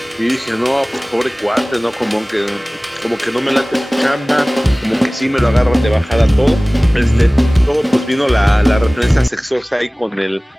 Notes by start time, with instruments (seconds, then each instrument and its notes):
0.11 ride
0.29 ride
0.47 ride
0.66 ride
0.83 ride
0.93 snare
1.02 ride
1.21 ride
1.39 ride
1.57 snare, ride
1.74 ride
1.93 ride
2.01 snare
2.11 ride
2.29 ride
2.48 ride
2.66 ride
2.84 ride
3.02 ride
3.20 ride
3.38 ride
3.48 snare
3.56 snare, ride
3.74 snare, ride
3.92 snare, ride
3.97 snare, ride
4.02 snare, ride
4.29 snare, ride
4.38 snare, ride
4.47 snare, ride
4.56 snare, ride
4.66 detuned saw bass C#2, kick, crash, ride
4.85 ride
4.93 snare
5.01 snare, ride
5.19 ride
5.38 detuned saw bass C#2, ride
5.56 kick, ride
5.74 snare, ride
5.93 detuned saw bass E2, ride
6.11 detuned saw bass C#2, ride
6.20 kick
6.29 kick, ride
6.39 detuned saw bass G#1
6.47 snare, ride
6.66 ride
6.74 snare
6.83 kick, ride
7.02 detuned saw bass C#2, ride
7.20 kick, ride
7.38 snare, ride
7.55 detuned saw bass B1, kick, ride
7.74 ride
7.84 snare
7.93 snare, ride
8.11 ride
8.28 detuned saw bass B1, ride
8.47 kick, ride
8.65 snare, ride
8.84 detuned saw bass D2, ride
9.02 detuned saw bass B1, ride
9.11 kick
9.20 ride